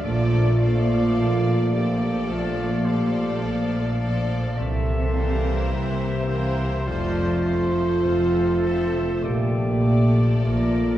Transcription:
Already playing: A3 D4 F4 A4
0.02 A#1 A#2 F3 A3 F4 A4 D5
0.32 A3
0.59 F3 F4 A4 D5 F5
0.89 D5
1.16 A#1 A#2 A#3 A4 D5
1.73 F3 A#3 G4 A4 D5
2.01 F3
2.29 A#1 A#2 A3 F4 D5 F5
2.58 F3
2.85 F3 G3 F4 A4 C5 D5
3.41 A#1 A#2 F3 A4 D5
3.71 D5
3.98 F3 A4 D5
4.29 F3
4.56 C2 C3 E3 A3 A#3 A4 C5 E5
4.84 A#3
5.13 E3 G3 A#4 C5 F5
5.70 C2 C3 C4 G4 A#4 E5
5.99 C5
6.29 E3 A#3 A#4 C5
6.57 G3
6.87 F1 F2 F3 A3 F4 A4 C5 D5 F5
7.16 A3
7.45 F3 F4 A4 C5
8.04 F1 F2 C4 A4 F5
8.34 C5
8.64 F3 A4 C5 E5
8.92 C3
9.22 A#1 A#2 A#3 G4 D5
9.52 A3
9.81 F3 A3 A4 D5
10.42 A#1 A#2 A3 F4 A4 A#4 D5

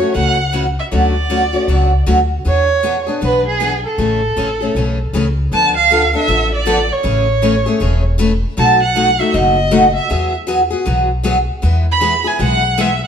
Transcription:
Already playing: C#5
0.00 A3 C#4 F#4
0.14 C#2 C#3 E3 A3 C#4 F#4 F#5
0.53 C#3 E3 A3 C#4 F#4
0.80 E5
0.92 D2 D3 F#3 A3 C#4 F#4 D5
1.29 D3 F#3 A3 C#4 F#4
1.53 A3 C#4 F#4
1.68 C#2 D3 F#3 A3 C#4 F#4
2.06 D2 D3 F#3 A3 C#4 F#4
2.45 E2 E3 B3 D4 G#4 C#5
2.83 E3 B3 D4 G#4
3.07 B3 D4 G#4
3.21 B1 E3 B3 D4 G#4 B4
3.48 G#4
3.60 E3 B3 D4 G#4
3.87 A4
3.98 A1 C#3 E3 A3 C#4 G#4
4.37 A1 C#3 E3 A3 C#4 G#4
4.61 A3 C#4 G#4
4.75 B1 C#3 E3 A3 C#4 G#4
5.13 C#2 C#3 E3 A3 C#4 G#4
5.51 D2 D3 F3 B3 D4 A4 A5
5.77 F5
5.90 D3 F3 B3 D4 A4
6.13 B3 D4 A4 E5
6.28 A1 D3 F3 B3 D4 A4
6.55 D5
6.66 D3 F3 B3 D4 A4
6.93 C#5
7.03 A1 C#3 E3 A3 C#4 G#4
7.42 C#3 E3 A3 C#4 G#4
7.66 A3 C#4 G#4
7.80 E1 C#3 E3 A3 C#4 G#4
8.18 C#3 E3 A3 C#4 G#4
8.57 B1 B2 F#3 A3 D#4 F#4 A5
8.83 F#5
8.95 B2 F#3 A3 D#4 F#4
9.19 A3 D#4 F#4 E5
9.33 F#1 B2 F#3 A3 D#4 F#4 D#5
9.71 B2 F#3 A3 D#4 F#4
9.96 E5
10.09 E2 E3 F#3 B3 F#4 G#4
10.47 E3 F#3 B3 F#4 G#4
10.70 B3 F#4 G#4
10.85 B1 E3 F#3 B3 F#4 G#4
11.23 E3 F#3 B3 F#4 G#4
11.62 E2 E3 G#3 B3 E4 G#4
11.92 B5
12.00 E3 G#3 B3 E4 G#4
12.24 B3 E4 G#4 G#5
12.39 B1 E3 G#3 B3 E4 G#4 F#5
12.78 E3 G#3 B3 E4 G#4 E5

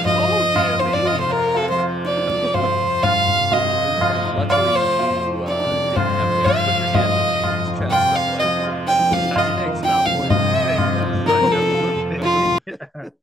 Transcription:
Already playing: F2 C3
0.00 F3
0.05 D#5, tabla tin, tabla ge
0.56 F2, tabla na, tabla ge
0.80 C5, tabla te
0.93 D5, tabla ge
1.05 D#5, tabla na
1.14 C3
1.20 C5
1.30 A#4, tabla na
1.55 A4, tabla tin
1.70 F3 C5
1.80 tabla na
2.05 D5, tabla te
2.17 tabla te
2.29 F3, tabla ke
2.42 tabla te
2.54 C5, tabla tin, tabla ge
2.84 F2
3.03 F5, tabla na, tabla ge
3.28 tabla ge
3.39 C3
3.52 D#5, tabla tin, tabla ge
3.97 F3
4.01 tabla na, tabla ge
4.25 tabla te
4.38 tabla ge
4.50 F3 D5, tabla na
4.75 C5
4.99 tabla tin
5.09 F2
5.48 D5, tabla te
5.60 tabla te
5.65 C3
5.72 tabla ke
5.84 tabla te
5.96 C5, tabla na, tabla ge
6.21 F3, tabla ge
6.45 F5, tabla na, tabla ge
6.70 tabla ge
6.77 F3
6.87 F5
6.94 D#5, tabla tin, tabla ge
7.34 F2
7.44 tabla na, tabla ge
7.68 tabla te
7.80 tabla ge
7.89 C3 G5, tabla na
8.16 F5
8.40 D#5, tabla tin
8.44 F3
8.64 tabla na
8.88 G5, tabla te
8.99 F3, tabla te
9.12 F5, tabla ke
9.24 tabla te
9.36 D#5, tabla na, tabla ge
9.53 F2
9.59 tabla ge
9.83 G5, tabla te
9.95 tabla te
10.06 C3 F5, tabla ke
10.19 tabla te
10.30 C3 D#5, tabla tin, tabla ge
10.78 tabla na, tabla ge
10.87 F3
11.02 tabla te
11.13 tabla ge
11.26 A#4, tabla te
11.38 F3, tabla te
11.50 A4, tabla ke
11.62 tabla te
11.74 tabla tin
11.95 F2
12.22 F4, tabla te
12.34 tabla te
12.46 tabla ke
12.50 C3

